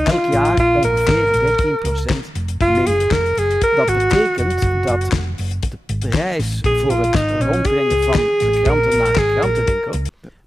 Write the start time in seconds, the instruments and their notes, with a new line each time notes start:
Already playing: alto saxophone D#4
0.07 alto saxophone F4, kick, snare, clap
0.32 fingered electric bass A1, closed hi-hat
0.45 closed hi-hat
0.57 fingered electric bass A#1, alto saxophone F4, kick, closed hi-hat
0.83 fingered electric bass A#1, alto saxophone A#4, closed hi-hat
0.97 closed hi-hat
1.08 fingered electric bass G#1, kick, snare, clap
1.34 fingered electric bass A#1, closed hi-hat
1.47 closed hi-hat
1.58 kick, closed hi-hat
1.84 fingered electric bass C#2, closed hi-hat
1.98 closed hi-hat
2.10 kick, snare, clap
2.23 closed hi-hat
2.35 fingered electric bass F1, closed hi-hat
2.48 closed hi-hat
2.61 fingered electric bass F#1, alto saxophone F4, kick, closed hi-hat
2.75 closed hi-hat
2.86 fingered electric bass F#1, alto saxophone G#4, closed hi-hat
3.00 closed hi-hat
3.11 fingered electric bass F1, alto saxophone A#4, kick, snare, clap
3.26 closed hi-hat
3.37 fingered electric bass F#1, alto saxophone G#4, closed hi-hat
3.51 closed hi-hat
3.61 alto saxophone A#4, kick, closed hi-hat
3.87 fingered electric bass G#1, alto saxophone F#4, closed hi-hat
4.00 closed hi-hat
4.12 kick, snare, clap
4.25 closed hi-hat
4.38 fingered electric bass F1, alto saxophone F#4, closed hi-hat
4.50 closed hi-hat
4.62 fingered electric bass F#1, kick, closed hi-hat
4.87 fingered electric bass F#1, closed hi-hat
5.01 closed hi-hat
5.12 fingered electric bass F1, kick, snare, clap
5.38 fingered electric bass F#1, open hi-hat
5.51 closed hi-hat
5.63 kick, closed hi-hat
5.89 fingered electric bass G#1, closed hi-hat
6.02 closed hi-hat
6.13 kick, snare, clap
6.39 fingered electric bass A1, snare, open hi-hat
6.52 closed hi-hat
6.64 fingered electric bass A#1, alto saxophone G#4, kick, closed hi-hat
6.79 closed hi-hat
6.89 fingered electric bass A#1, alto saxophone F4, closed hi-hat
7.04 closed hi-hat
7.14 fingered electric bass G#1, alto saxophone D#4, kick, snare, clap
7.29 closed hi-hat
7.40 fingered electric bass A#1, alto saxophone C#4, closed hi-hat
7.53 closed hi-hat
7.65 alto saxophone G#4, kick, closed hi-hat
7.90 fingered electric bass C#2, closed hi-hat
8.02 closed hi-hat
8.14 alto saxophone G#4, kick, snare, clap
8.40 fingered electric bass A1, snare, closed hi-hat
8.53 closed hi-hat
8.65 fingered electric bass A#1, alto saxophone A#4, kick, closed hi-hat
8.92 fingered electric bass A#1, closed hi-hat
9.05 closed hi-hat
9.16 fingered electric bass G#1, alto saxophone G#4, kick, snare, clap
9.42 fingered electric bass A#1, alto saxophone A#4, closed hi-hat
9.56 closed hi-hat
9.67 kick, closed hi-hat
9.93 fingered electric bass C#2, closed hi-hat
10.05 closed hi-hat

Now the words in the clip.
Elk Ja. jaar ongeveer 13% minder. Dat betekent dat prijs voor het rondbrengen van de kranten naar een krantenwinkel, Ja.